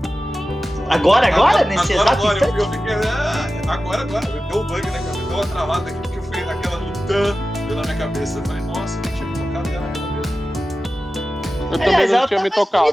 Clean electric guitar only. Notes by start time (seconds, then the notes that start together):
0.05 G4
0.35 G4
0.79 F#4
0.95 B4
1.54 A4
1.84 G4
2.44 F#4
3.05 E4
3.35 D4
4.25 E4
4.85 F#4
5.15 A4
6.05 B4
6.34 B4
7.25 A4
7.55 E4
9.07 E4
9.66 F#4
9.95 A4
10.85 B4
11.16 B4